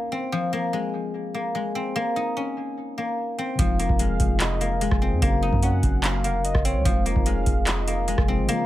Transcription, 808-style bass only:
3.59 3.88 F1 loud
3.89 4.19 F1 loud
4.20 4.89 F1 loud
4.91 5.13 F1 loud
5.12 5.22 F2 loud
5.22 5.51 F#1 loud
5.53 5.82 F#2 loud
5.83 6.26 F#1 loud
6.24 6.41 F1 loud
6.39 6.54 F#1 loud
6.55 6.77 F#1 loud
6.75 6.85 C#2 loud
6.85 7.15 F1 loud
7.16 7.45 F1 loud
7.47 8.15 F1 loud
8.18 8.40 F1 loud
8.38 8.48 G#1 loud

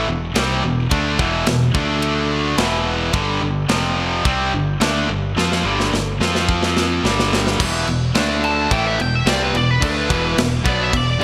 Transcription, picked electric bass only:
0.08 0.33 E1 medium
0.36 0.62 C2 medium
0.63 0.89 E1 medium
0.92 1.17 D2 medium
1.19 1.45 E1 medium
1.47 1.73 E1 medium
1.75 2.54 D2 medium
2.58 3.10 E1 medium
3.14 3.40 G1 medium
3.42 3.68 G1 medium
3.69 4.21 F1 medium
4.25 4.51 C2 loud
4.53 4.79 G1 medium
4.80 5.06 D2 loud
5.09 5.34 G1 medium
5.36 5.62 F2 medium
5.64 5.90 G1 medium
5.93 6.18 G1 medium
6.20 7.00 F2 medium
7.04 7.55 G1 medium
7.60 7.85 E1 medium
7.87 8.13 E1 medium
8.15 8.67 D2 medium
8.71 8.97 A1 medium
8.99 9.24 E1 medium
9.26 9.52 C2 medium
9.54 9.80 E1 medium
9.82 10.08 D2 medium
10.10 10.36 E1 loud
10.66 10.91 B1 loud
10.93 11.19 E1 medium

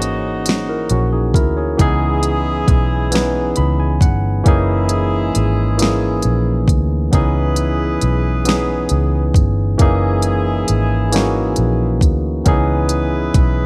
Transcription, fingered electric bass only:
0.02 0.87 G#1 medium
0.91 1.35 A#1 medium
1.35 1.75 D2 loud
1.80 2.64 C#2 medium
2.68 3.53 B1 medium
3.58 4.03 C#2 medium
4.01 4.42 G1 loud
4.46 5.31 F#1 loud
5.36 6.20 G#1 medium
6.25 6.65 A#1 medium
6.68 7.09 D2 medium
7.13 7.98 C#2 loud
8.03 8.87 B1 medium
8.91 9.31 C#2 medium
9.35 9.75 G1 loud
9.80 10.64 F#1 loud
10.69 11.54 G#1 medium
11.58 12.02 A#1 medium
12.02 12.42 D2 medium
12.46 13.31 C#2 medium
13.35 13.65 B1 medium

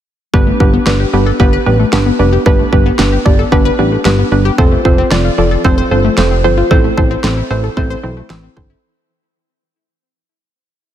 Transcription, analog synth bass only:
0.34 0.52 G1 loud
0.60 0.79 G1 loud
0.87 1.05 G1 loud
1.13 1.32 G1 medium
1.40 1.58 G1 loud
1.67 1.85 A1 medium
1.93 2.11 G1 medium
2.19 2.38 F1 medium
2.46 2.65 G1 loud
2.73 2.91 G1 loud
2.99 3.18 G1 loud
3.26 3.44 G1 medium
3.52 3.71 G1 loud
3.79 3.97 A1 medium
4.05 4.24 G1 medium
4.32 4.50 G1 medium
4.58 4.77 F1 loud
4.85 5.04 F1 medium
5.12 5.30 F1 loud
5.38 5.57 F1 medium
5.65 5.83 F1 loud
5.91 6.10 G1 medium
6.18 6.46 F1 medium
6.44 6.63 G1 medium
6.71 6.89 A1 loud
6.98 7.16 A1 medium
7.24 7.42 A1 loud
7.51 7.69 A1 loud
7.77 7.96 A1 loud
8.04 8.22 B1 medium
8.30 8.49 A1 medium
8.57 8.75 G1 medium

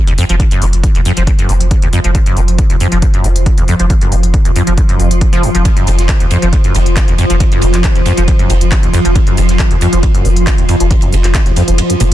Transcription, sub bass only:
0.07 0.18 F1 medium
0.29 0.39 F1 medium
0.62 0.72 F1 loud
0.73 0.83 F1 medium
0.95 1.05 F1 medium
1.17 1.27 F1 medium
1.49 1.60 F1 loud
1.61 1.71 F1 medium
1.82 1.93 F1 medium
2.04 2.15 F1 medium
2.37 2.48 F1 loud
2.48 2.58 F1 medium
2.70 2.80 F1 medium
2.92 3.02 F1 medium
3.24 3.35 F1 loud
3.36 3.46 F1 medium
3.58 3.68 F1 medium
3.79 3.90 F1 medium
4.12 4.23 F1 loud
4.23 4.34 F1 medium
4.45 4.56 F1 medium
4.67 4.77 F1 medium
5.00 5.10 F1 loud
5.11 5.21 F1 medium
5.33 5.43 F1 medium
5.55 5.65 F1 medium
5.87 5.98 F1 loud
5.99 6.09 F1 medium
6.21 6.31 F1 medium
6.42 6.53 F1 medium
6.75 6.86 F1 loud
6.86 6.96 F1 medium
7.08 7.18 F1 medium
7.30 7.40 F1 medium
7.62 7.73 F1 loud
7.74 7.84 F1 medium
7.96 8.06 F1 medium
8.17 8.28 F1 medium
8.50 8.61 F1 loud
8.61 8.72 F1 medium
8.83 8.94 F1 medium
9.05 9.15 F1 medium
9.38 9.48 F1 loud
9.49 9.59 F1 medium
9.71 9.81 F1 medium
9.93 10.03 F1 medium
10.25 10.36 F1 loud
10.37 10.47 F1 medium
10.59 10.69 F1 medium
10.80 10.91 F1 medium
11.13 11.24 F1 loud
11.24 11.34 F1 medium
11.46 11.56 F1 medium
11.68 11.78 F1 medium
12.00 12.11 F1 loud

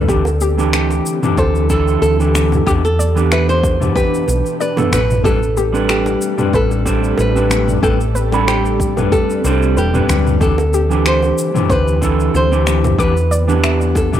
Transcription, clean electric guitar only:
0.08 0.22 E3 medium
0.08 0.23 C4 medium
0.08 0.23 D4 medium
0.08 0.23 G4 loud
0.58 1.18 E3 medium
0.58 1.19 C4 medium
0.58 1.19 D4 medium
0.58 1.19 G4 loud
1.23 1.66 E3 medium
1.23 1.67 C4 medium
1.23 1.67 D4 medium
1.23 1.67 G4 loud
1.70 2.15 E3 medium
1.70 2.15 C4 medium
1.70 2.16 D4 medium
1.70 2.16 A4 loud
2.20 2.63 E3 medium
2.20 2.63 C4 medium
2.20 2.64 D4 medium
2.20 2.64 G4 medium
2.66 2.80 E3 medium
2.66 2.81 B3 medium
2.66 2.81 D4 medium
2.66 2.81 G4 loud
3.16 3.76 E3 medium
3.16 3.77 B3 medium
3.16 3.77 D4 medium
3.16 3.77 G4 medium
3.80 4.24 E3 medium
3.80 4.24 B3 medium
3.80 4.24 D4 medium
3.80 4.25 G4 medium
4.76 4.97 E3 medium
4.76 4.97 B3 medium
4.76 4.98 D4 medium
4.76 4.98 A4 medium
5.24 5.38 G3 medium
5.24 5.38 C4 medium
5.24 5.39 D4 medium
5.24 5.39 B4 loud
5.73 6.34 G3 medium
5.73 6.34 C4 medium
5.73 6.34 D4 medium
5.73 6.35 B4 loud
6.38 6.82 G3 medium
6.38 6.82 C4 medium
6.38 6.82 D4 medium
6.38 6.83 B4 medium
6.85 7.31 G3 loud
6.85 7.31 C4 medium
6.85 7.32 D4 medium
6.85 7.32 C5 loud
7.35 7.79 G3 medium
7.35 7.79 C4 medium
7.35 7.80 D4 medium
7.35 7.80 B4 loud
7.82 7.97 G3 medium
7.82 7.97 C4 medium
7.82 7.97 D4 medium
7.82 7.97 B4 loud
8.32 8.93 G3 medium
8.32 8.93 C4 medium
8.32 8.93 D4 medium
8.32 8.94 B5 loud
8.97 9.40 G3 medium
8.97 9.41 C4 medium
8.97 9.41 D4 medium
8.97 9.41 B4 medium
9.44 9.90 G3 loud
9.44 9.90 C4 medium
9.44 9.90 D4 medium
9.44 9.90 C5 loud
9.93 10.37 G3 medium
9.93 10.37 C4 medium
9.93 10.38 D4 medium
9.93 10.38 B4 loud
10.40 10.55 E3 loud
10.40 10.55 C4 medium
10.40 10.55 D4 medium
10.40 10.56 G4 loud
10.90 11.50 E3 medium
10.90 11.51 C4 medium
10.90 11.51 D4 medium
10.90 11.51 G4 loud
11.54 11.98 E3 medium
11.54 11.98 C4 medium
11.54 11.99 D4 medium
11.54 11.99 G4 medium
12.01 12.47 E3 loud
12.01 12.47 C4 medium
12.01 12.47 D4 medium
12.01 12.48 A4 loud
12.51 12.95 E3 medium
12.51 12.95 C4 medium
12.51 12.96 D4 medium
12.51 12.96 G4 medium
12.98 13.13 E3 medium
12.98 13.13 B3 medium
12.98 13.13 D4 medium
12.98 13.13 G4 loud
13.48 14.08 E3 medium
13.48 14.09 B3 medium
13.48 14.09 D4 medium
13.48 14.09 G4 medium
14.12 14.20 E3 medium
14.12 14.20 B3 medium
14.12 14.20 D4 medium
14.12 14.20 G4 loud

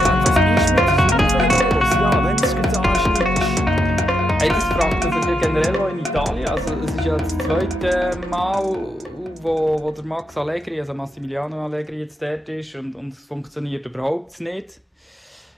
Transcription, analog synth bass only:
0.36 1.13 F#2 medium
1.19 1.75 F#1 loud
2.85 3.41 F#1 loud
3.67 4.44 F#2 medium
4.50 5.06 F#1 loud
6.15 6.71 E1 medium
6.98 7.75 E2 medium
7.81 8.37 E1 medium
9.47 10.03 E1 medium
10.29 11.06 E2 medium
11.12 11.68 E1 loud
12.36 12.59 E2 medium
12.57 12.70 G#1 medium

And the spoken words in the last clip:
Was ist mit Juve los? Ja, wenn du es gerade anschneidest. Hey, das fragt man sich ja generell auch in Italien. Also, es ist ja das zweite Mal, wo, wo der Max Allegri, also Massimiliano Allegri, jetzt dort ist und, und es funktioniert überhaupt nicht.